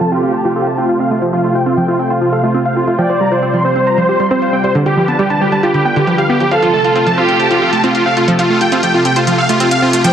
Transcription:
Already playing: C3 A3 F4 C5
0.01 F3 A5, closed hi-hat
0.12 C4 F4 G4
0.23 C4 F4, closed hi-hat
0.34 C5 A5, closed hi-hat
0.45 F3 F4, closed hi-hat
0.56 F4 A4
0.67 A3 A5, closed hi-hat
0.78 C4 F4, closed hi-hat
0.89 F4 F5, closed hi-hat
1.00 C4 F5
1.11 A3 F4, closed hi-hat
1.22 F3, closed hi-hat
1.33 F3 F4, closed hi-hat
1.44 A3 F4
1.55 F4 G5, closed hi-hat
1.66 C4 F4, closed hi-hat
1.77 F3 G5, closed hi-hat
1.88 C4 F4
1.99 C4 G5, closed hi-hat
2.10 F4 C5, closed hi-hat
2.21 F3 F4, closed hi-hat
2.32 A4 F5
2.43 A3 F4, closed hi-hat
2.54 C4 F4, closed hi-hat
2.65 F5, closed hi-hat
2.76 C4 F4
2.87 A3 F4, closed hi-hat
2.98 F3 G3 D5 G5, closed hi-hat
3.09 F3 C5, closed hi-hat
3.21 G3 A#5
3.31 F4 C5, closed hi-hat
3.43 C4 C5, closed hi-hat
3.54 F3 C6, closed hi-hat
3.65 C4 C5
3.76 C4 C5, closed hi-hat
3.87 C5 A#5, closed hi-hat
3.98 F3 C5, closed hi-hat
4.09 G4 C5
4.20 G3 C6, closed hi-hat
4.31 C4 C5, closed hi-hat
4.42 C5 F5, closed hi-hat
4.53 C4 G5
4.64 G3 C5, closed hi-hat
4.75 D3 B4, closed hi-hat
4.86 D3 G4, closed hi-hat
4.97 F3 G4
5.08 B3 A5, closed hi-hat
5.19 G3 G4, closed hi-hat
5.30 D3 A5, closed hi-hat
5.41 G3 G4
5.52 G3 A5, closed hi-hat
5.63 F4 G4, closed hi-hat
5.74 D3 G4, closed hi-hat
5.85 B3 G5
5.96 D3 G4, closed hi-hat
6.07 F3 G4, closed hi-hat
6.18 G4 F5, closed hi-hat
6.29 B3 G4
6.40 F3 G4, closed hi-hat
6.51 C3 F3 A3 F4 A4 F5, closed hi-hat
6.62 F3 F4, closed hi-hat
6.73 A3 A5
6.84 F4, closed hi-hat
6.96 C4 F4, closed hi-hat
7.07 F3 A5, closed hi-hat
7.18 C4 F4 G4
7.29 C4 F4, closed hi-hat
7.40 C5 A5, closed hi-hat
7.51 F3 F4, closed hi-hat
7.62 F4 A4
7.73 A3 A5, closed hi-hat
7.84 C4 F4, closed hi-hat
7.95 F4 F5, closed hi-hat
8.06 C4 F5
8.17 A3 F4, closed hi-hat
8.28 F3 G4, closed hi-hat
8.39 F3 F4, closed hi-hat
8.50 A3 F4
8.61 F4 G5, closed hi-hat
8.72 C4 F4, closed hi-hat
8.83 F3 G5, closed hi-hat
8.94 C4 F4
9.05 C4 G5, closed hi-hat
9.16 F4 C5, closed hi-hat
9.27 F3 F4, closed hi-hat
9.38 A4 F5
9.49 A3 F4, closed hi-hat
9.60 C4 F4, closed hi-hat
9.71 F5, closed hi-hat
9.82 C4 F4
9.93 A3 F4, closed hi-hat
10.04 F3 G3 F4 C5 G5, closed hi-hat

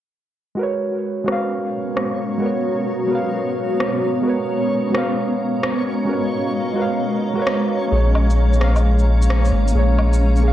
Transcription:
0.55 G#3 F#4
0.59 C#4 A#4 B4 C#5
0.82 B3
0.96 F#4
1.24 G#3 F#4 A#4, cross-stick
1.30 B4 F5 A#5
1.56 C#5
1.97 cross-stick
2.38 G#3 F#4 A#4
2.44 B4 C#5
3.07 G#3 F#4 A#4
3.13 B4 F5
3.80 cross-stick
4.21 G#3 F#4
4.26 A#4 B4 C#5
4.90 G#3 F#4
4.94 A#4 B4 F5, cross-stick
5.02 D#5
5.12 F5
5.63 cross-stick
6.05 G#3 F#4
6.09 A#4 B4 C#5
6.73 G#3 F#4 A#4
6.79 B4 F5
7.34 G#3 F#4 A#4
7.39 B4 C#5
7.47 cross-stick
7.87 A#3
7.91 A#1 G#4 C#5
8.15 C#4, low woodblock
8.30 shaker
8.37 C#5
8.53 A#3, shaker
8.60 G#4 F5, cross-stick
8.76 low woodblock, shaker
8.99 shaker
9.22 shaker
9.30 cross-stick
9.45 shaker
9.52 G#1
9.68 A#3, shaker
9.75 A#1 G#4
9.79 C#5
9.99 low woodblock
10.13 shaker
10.36 A#3, shaker
10.44 G#4
10.48 F5

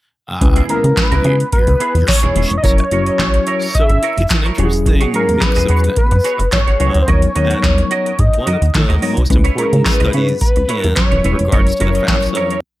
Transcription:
0.41 C#2 G#3 C#4 E4 B4, muted clean electric guitar stroke, kick, closed hi-hat
0.56 B3 E4 G#4, closed hi-hat
0.69 G#3 B3 C#4 E4 G#4 A#4 B4, closed hi-hat
0.84 C#3, muted clean electric guitar stroke, closed hi-hat
0.97 B4, muted clean electric guitar stroke, kick, snare, clap, closed hi-hat
1.11 C#2 B3 E4 A#4, closed hi-hat
1.24 C#3 B3 E4 G#4, closed hi-hat
1.39 muted clean electric guitar stroke, closed hi-hat
1.52 B4, kick, closed hi-hat
1.67 C#2, muted clean electric guitar stroke, closed hi-hat
1.80 B3 E4 G#4, closed hi-hat
1.95 E2, muted clean electric guitar stroke, closed hi-hat
2.08 C#5, muted clean electric guitar stroke, kick, snare, clap, closed hi-hat
2.23 E1 B3 E4 G#4, closed hi-hat
2.36 E1 G#3 B3 C#4 E4 G#4 C#5, closed hi-hat
2.50 F1, muted clean electric guitar stroke, closed hi-hat
2.58 D#5
2.63 F#1 F#3 C#4 E4 A#4 C#5, kick, closed hi-hat
2.78 muted clean electric guitar stroke, closed hi-hat
2.91 F#1 F#3 C#4 E4 F#4 A#4 C#5, closed hi-hat
3.06 E4 A#4 D#5, closed hi-hat
3.19 A#1, kick, snare, clap, closed hi-hat
3.34 muted clean electric guitar stroke, closed hi-hat
3.47 E4 A#4 C#5, closed hi-hat
3.62 E4 A#4 C#5, closed hi-hat
3.75 E5, kick, closed hi-hat
3.90 G#1, muted clean electric guitar stroke, closed hi-hat
4.03 E4 A#4 C#5, closed hi-hat
4.17 F#1, muted clean electric guitar stroke, closed hi-hat
4.30 muted clean electric guitar stroke, kick, snare, clap, closed hi-hat
4.45 E4 A#4 C#5, closed hi-hat
4.58 E1 F#3 C#4 E4 F#4 G4 G#4 C#5, closed hi-hat
4.65 G#4
4.73 muted clean electric guitar stroke, closed hi-hat
4.86 muted clean electric guitar stroke, kick, closed hi-hat
5.01 F#4 G#4 C#5, closed hi-hat
5.14 F#3 C#4 E4 F#4 G#4 A#4 C#5, closed hi-hat
5.29 E2, closed hi-hat
5.41 B4, muted clean electric guitar stroke, kick, snare, clap, closed hi-hat
5.56 E1 F#4 G#4 D#5, closed hi-hat
5.68 E2 F#4 G#4 C#5, closed hi-hat
5.84 muted clean electric guitar stroke, closed hi-hat
5.96 B4, kick, closed hi-hat
6.11 F#2, muted clean electric guitar stroke, closed hi-hat
6.24 F#4 G#4 C#5, closed hi-hat
6.39 F#1, muted clean electric guitar stroke, closed hi-hat
6.52 C#5, muted clean electric guitar stroke, kick, snare, clap, closed hi-hat
6.67 G#1 F#4 G#4 C#5, closed hi-hat
6.79 C#2 F#3 C#4 E4 F#4 G#4 B4 C#5, closed hi-hat
6.94 D2, muted clean electric guitar stroke, closed hi-hat
7.02 C5
7.08 D#2 F#3 B3 D#4 F#4 A#4 C#5 D#5, kick, closed hi-hat
7.22 muted clean electric guitar stroke, closed hi-hat
7.35 D#2 F#3 B3 D#4 F#4 A#4 D#5, closed hi-hat
7.50 F#4 A#4 F#5, closed hi-hat
7.64 D#2, kick, snare, clap, closed hi-hat
7.78 muted clean electric guitar stroke, closed hi-hat
7.91 F#4 A#4 D#5, closed hi-hat
8.05 F#4 A#4 D#5, closed hi-hat
8.19 G#2 D#5, muted clean electric guitar stroke, kick, closed hi-hat
8.33 muted clean electric guitar stroke, closed hi-hat
8.46 F#2 F#4 A#4 D#5, closed hi-hat
8.61 D#2, muted clean electric guitar stroke, closed hi-hat
8.74 D#3, muted clean electric guitar stroke, kick, snare, clap, closed hi-hat
8.89 D#2 F#4 A#4 D#5, closed hi-hat
9.01 F#3 B3 D#4 F#4 A#4 C#5 D#5, open hi-hat
9.17 C2, muted clean electric guitar stroke, closed hi-hat
9.30 C#2 G#3 C#4 E4 B4, muted clean electric guitar stroke, kick, closed hi-hat
9.44 E4 B4 C#5, closed hi-hat
9.57 G#3 C#4 E4 G#4 A#4 B4 C#5, closed hi-hat
9.73 C#3, muted clean electric guitar stroke, closed hi-hat
9.85 B4, muted clean electric guitar stroke, kick, snare, clap, closed hi-hat
10.00 C#2 E4 B4 D#5, closed hi-hat
10.13 C#3 E4 B4 C#5, closed hi-hat
10.28 muted clean electric guitar stroke, closed hi-hat
10.41 B4, kick, closed hi-hat
10.56 C#2, muted clean electric guitar stroke, closed hi-hat
10.69 E4 B4 C#5, closed hi-hat
10.79 A#4
10.84 E2, muted clean electric guitar stroke, closed hi-hat
10.96 C#5, muted clean electric guitar stroke, kick, snare, clap, closed hi-hat
11.11 E1 E4 B4 C#5, closed hi-hat
11.24 E1 G#3 C#4 E4 B4 C#5, closed hi-hat
11.39 F1, muted clean electric guitar stroke, closed hi-hat
11.51 F#1 F#3 C#4 E4 A#4 C#5, kick, closed hi-hat
11.67 muted clean electric guitar stroke, closed hi-hat
11.80 F#1 F#3 C#4 E4 A#4 C#5, closed hi-hat
11.95 E4 A#4 D#5, closed hi-hat
12.08 A#1, kick, snare, clap, closed hi-hat
12.22 muted clean electric guitar stroke, closed hi-hat
12.35 E4 A#4 C#5, closed hi-hat
12.50 E4 A#4 C#5, closed hi-hat

